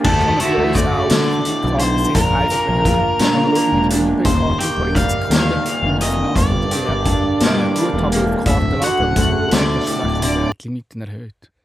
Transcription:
0.04 D2 A3 D4 F#4 A4, kick, crash
0.40 F#4 E5, closed hi-hat
0.58 D2
0.75 A3 D5, kick, closed hi-hat
1.09 D3, snare, closed hi-hat
1.45 A2, closed hi-hat
1.64 B1
1.79 D3 C5, closed hi-hat
2.15 A#1 A#2 A#3 F4 A#4, kick, closed hi-hat
2.50 A#4, closed hi-hat
2.69 A#1
2.85 F4, kick, closed hi-hat
3.19 A#2 D4, snare, closed hi-hat
3.55 A#3, closed hi-hat
3.72 E1
3.90 D4, closed hi-hat
4.25 D#1 D#2 D#4 G4 C5, kick, closed hi-hat
4.59 G4 G5, closed hi-hat
4.78 D#1
4.95 G3 F5, kick, closed hi-hat
5.30 D#2 D#3, snare, closed hi-hat
5.66 A#2, closed hi-hat
5.83 F1
6.01 D#3 D#5, closed hi-hat
6.36 G1 G2 D4 A4 D5, kick, closed hi-hat
6.71 G4, closed hi-hat
6.89 G1
7.05 D4, kick, closed hi-hat
7.40 G2 A#3, snare, closed hi-hat
7.76 G3, closed hi-hat
7.94 E1
8.12 A#3, closed hi-hat
8.46 D1 D2 A3 F#4 E5, kick, closed hi-hat
8.81 F#4 F#5, closed hi-hat
9.00 D1
9.16 A3, kick, closed hi-hat
9.51 D2 D3 D5, snare, closed hi-hat
9.87 A2, closed hi-hat
10.04 D1
10.22 D3 D5, closed hi-hat

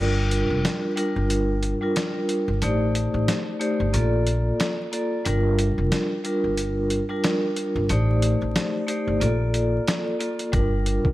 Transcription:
Already playing: G3 D4
0.00 G1 F4 A#4
0.31 closed hi-hat
0.50 F1
0.65 snare, closed hi-hat
0.96 G3 D4 F4 A#4, closed hi-hat
1.16 G1
1.30 closed hi-hat
1.63 closed hi-hat
1.81 G3 D4 F4 A#4
1.96 snare, closed hi-hat
2.29 closed hi-hat
2.48 G1
2.62 A1 A3 D#4 G4 C5 D5, closed hi-hat
2.95 closed hi-hat
3.14 A1
3.28 snare, closed hi-hat
3.60 A3 D#4 G4 C5 D5, closed hi-hat
3.80 G1
3.93 A#1 A#3 F4 A4 D5, closed hi-hat
4.27 closed hi-hat
4.60 snare, closed hi-hat
4.92 A#3 F4 A4 D5, closed hi-hat
5.25 G1 G3 D4 F4 A#4, closed hi-hat
5.59 closed hi-hat
5.78 F1
5.92 snare, closed hi-hat
6.24 G3 D4 F4 A#4, closed hi-hat
6.44 G1
6.57 closed hi-hat
6.90 closed hi-hat
7.09 G3 D4 F4 A#4
7.24 snare, closed hi-hat
7.56 closed hi-hat
7.75 G1
7.89 A1 A3 D#4 G4 C5 D5, closed hi-hat
8.22 closed hi-hat
8.42 A1
8.56 snare, closed hi-hat
8.87 A3 D#4 G4 C5 D5, closed hi-hat
9.07 G1
9.20 A#1 A#3 F4 A4 D5, closed hi-hat
9.54 closed hi-hat
9.87 snare, closed hi-hat
10.19 A#3 F4 A4 D5, closed hi-hat
10.39 closed hi-hat
10.52 G1 G3 D4 F4 A#4, kick, closed hi-hat
10.86 closed hi-hat
11.05 F1, kick

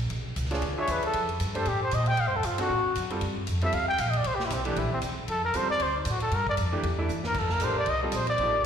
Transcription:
0.10 B1, kick, ride
0.36 C#2, kick, hi-hat pedal, ride
0.45 snare
0.51 D4 F4 G#4 C#5, snare, ride
0.62 D2, kick, ride
0.77 D4 F4 G#4 C#5 E5
0.87 E2 B4, kick, hi-hat pedal, ride
1.03 A4, muted upright bass stroke, ride
1.13 F2, kick, ride
1.29 ride
1.40 G2, kick, hi-hat pedal, ride
1.55 A3 D4 G4 A4 C5, ride
1.65 A2 G4, kick, ride
1.83 C5
1.91 A#2 D#5, kick, hi-hat pedal, ride
2.06 G5, ride
2.17 A2 F5, kick, ride
2.27 G2 C5
2.36 D#2 A4
2.43 G2 F4, kick, hi-hat pedal, ride
2.58 C4 D4 F#4 A4, ride
2.70 A2, kick
2.85 muted upright bass stroke
2.95 F#2, kick, hi-hat pedal, ride
3.10 G3 C4 F4 A4, ride
3.21 G2, kick, ride
3.47 F2, kick, hi-hat pedal, ride
3.61 G3 C4 F4 A4 E5, ride
3.72 D2 F5, kick, ride
3.88 G5, muted upright bass stroke
3.98 A#1 F5, kick, hi-hat pedal, ride
4.10 D#5, ride
4.17 D5
4.24 C2 C5, kick, ride
4.35 G4
4.40 snare
4.45 E4
4.50 B1 C4, kick, hi-hat pedal, ride
4.65 E3 A3 D4 G4, ride
4.76 A#1 E4, kick, ride
4.92 C4, muted upright bass stroke
5.01 C2, kick, hi-hat pedal, ride
5.18 muted upright bass stroke
5.28 F2 A4, kick, ride
5.45 A#4
5.54 D#2 G3 C4 F4 A4 C5, kick, hi-hat pedal, ride
5.70 D5
5.79 D2 C5, kick, ride
5.97 D#4
6.05 A2, kick, hi-hat pedal, ride
6.10 F#4
6.20 A4, ride
6.31 G2 A#4, kick, ride
6.47 D5, kick
6.57 F2, kick, hi-hat pedal, ride
6.72 E3 A3 D4 G4
6.83 E2, kick, ride
6.98 E3 A3 D4 E4
7.09 G2, hi-hat pedal
7.24 A#4, snare
7.34 F2, kick, crash
7.39 A4
7.49 A#4, snare
7.60 A1 A3 D4 G4 A#4, kick, hi-hat pedal, ride
7.64 C5
7.78 D5
7.86 C2 D#5, kick, ride
8.03 G3 C4 F4 G4 A4
8.12 A#1 C5, kick, hi-hat pedal, ride
8.27 D5, ride
8.38 A1 F3 A#3 D#4 G4, kick, ride

